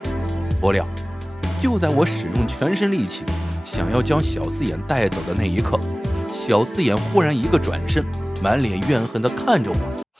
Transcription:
0.00 0.03 G3 medium
0.00 1.83 G3 medium
0.00 0.03 A3 medium
0.00 1.83 A3 medium
0.00 0.05 C4 medium
0.00 0.06 E4 loud
0.04 1.42 F1 loud
0.04 1.84 C4 medium
0.04 1.84 E4 medium
0.04 closed hi-hat medium
0.29 closed hi-hat soft
0.51 kick loud
0.51 closed hi-hat medium
0.75 closed hi-hat soft
0.97 closed hi-hat medium
1.21 closed hi-hat soft
1.43 1.89 F2 medium
1.43 snare loud
1.43 closed hi-hat medium
1.67 closed hi-hat soft
1.88 2.19 A2 medium
1.88 2.29 G3 medium
1.88 2.30 A3 medium
1.88 2.30 C4 medium
1.88 2.30 E4 medium
1.88 closed hi-hat medium
2.13 closed hi-hat soft
2.33 2.50 C2 medium
2.33 3.68 G3 medium
2.33 3.68 B3 medium
2.33 3.68 D4 medium
2.33 3.69 E4 loud
2.33 kick loud
2.33 closed hi-hat medium
2.59 closed hi-hat soft
2.82 closed hi-hat medium
3.05 closed hi-hat soft
3.28 3.58 E2 medium
3.28 snare loud
3.28 closed hi-hat medium
3.52 closed hi-hat soft
3.72 5.22 G1 medium
3.72 5.52 G3 medium
3.72 5.53 B3 medium
3.72 5.53 D4 medium
3.72 5.54 E4 medium
3.72 closed hi-hat medium
3.98 4.66 E4 medium
3.98 closed hi-hat soft
4.20 kick loud
4.20 closed hi-hat medium
4.44 closed hi-hat soft
4.66 closed hi-hat medium
4.90 closed hi-hat soft
5.12 snare loud
5.12 closed hi-hat medium
5.36 5.91 F2 loud
5.36 5.54 D4 medium
5.36 closed hi-hat soft
5.58 5.99 G3 medium
5.58 5.99 A3 medium
5.58 5.99 C4 medium
5.58 6.00 E4 medium
5.58 6.27 G4 medium
5.58 kick loud
5.58 closed hi-hat medium
5.82 closed hi-hat soft
6.03 6.20 F2 medium
6.03 7.37 G3 medium
6.03 7.38 A3 medium
6.03 7.38 C4 medium
6.03 7.39 E4 loud
6.03 kick loud
6.03 closed hi-hat medium
6.28 6.83 A4 loud
6.28 closed hi-hat soft
6.51 closed hi-hat medium
6.74 muted fretless electric bass stroke soft
6.74 closed hi-hat soft
6.97 7.27 A2 medium
6.97 snare loud
6.97 closed hi-hat medium
7.19 7.34 A4 medium
7.19 closed hi-hat soft
7.42 8.91 F1 loud
7.42 9.22 G3 medium
7.42 9.22 A3 medium
7.42 9.23 C4 medium
7.42 9.23 E4 medium
7.42 7.58 A4 medium
7.42 closed hi-hat medium
7.68 closed hi-hat soft
7.90 kick loud
7.90 closed hi-hat medium
8.12 9.42 G4 loud
8.12 closed hi-hat soft
8.36 closed hi-hat medium
8.60 closed hi-hat soft
8.82 snare loud
8.82 closed hi-hat medium
9.06 closed hi-hat soft
9.27 9.68 G3 medium
9.27 9.68 A3 medium
9.27 9.69 C4 medium
9.27 9.69 E4 medium
9.27 closed hi-hat medium
9.53 closed hi-hat soft
9.73 9.89 C2 medium
9.73 10.03 G3 medium
9.73 10.03 B3 medium
9.73 10.03 D4 medium
9.73 10.03 E4 loud
9.73 kick loud
9.73 closed hi-hat medium
9.98 closed hi-hat soft

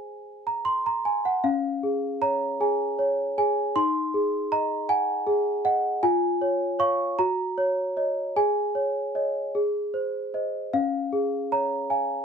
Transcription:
0.00 1.38 G#4 soft
0.00 1.39 C5 soft
0.00 0.46 G#5 medium
0.47 0.66 A#5 medium
0.65 0.85 C6 medium
0.86 1.05 A#5 medium
1.05 1.25 G#5 medium
1.25 1.45 F#5 medium
1.44 3.72 C#4 medium
1.44 2.22 F5 medium
1.83 2.45 G#4 soft
2.22 2.84 C#5 soft
2.22 2.60 A#5 medium
2.60 3.22 G#4 soft
2.60 3.37 G#5 medium
2.99 3.60 C#5 soft
3.38 3.76 G#4 soft
3.38 3.76 G#5 medium
3.76 5.99 D#4 medium
3.76 4.51 C6 medium
4.14 4.74 G#4 soft
4.52 5.12 D#5 soft
4.52 4.89 A#5 medium
4.89 5.49 F#5 medium
4.89 5.65 G#5 medium
5.27 5.87 G#4 medium
5.65 6.03 D#5 soft
5.65 6.03 F#5 medium
6.03 7.15 F4 medium
6.03 6.80 G#5 medium
6.41 6.78 C#5 medium
6.79 7.14 C#5 soft
6.79 7.14 F5 medium
6.79 7.18 C#6 medium
7.19 8.33 F#4 medium
7.19 8.36 A#5 medium
7.58 7.96 C#5 medium
7.97 8.32 C#5 soft
7.97 8.32 D#5 soft
8.36 9.51 G#4 medium
8.36 9.55 G#5 medium
8.75 9.14 C#5 soft
9.15 9.50 C#5 soft
9.15 9.51 D#5 soft
9.55 10.70 G#4 soft
9.94 10.33 C5 soft
10.34 10.70 C5 soft
10.34 10.70 D#5 soft
10.73 12.24 C#4 medium
10.73 11.52 F5 medium
11.13 11.75 G#4 soft
11.52 12.14 C#5 soft
11.52 11.91 A#5 medium
11.90 12.24 F5 soft
11.90 12.24 G#5 medium

